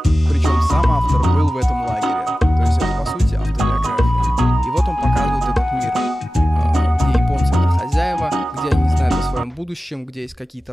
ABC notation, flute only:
X:1
M:4/4
L:1/16
Q:"Swing 16ths" 1/4=76
K:Ebm
V:1 name="Flute"
z2 d' c'3 b2 g4 g3 z | z2 d' c'3 b2 a4 g3 z | a2 g4 b2 a3 z g3 z |]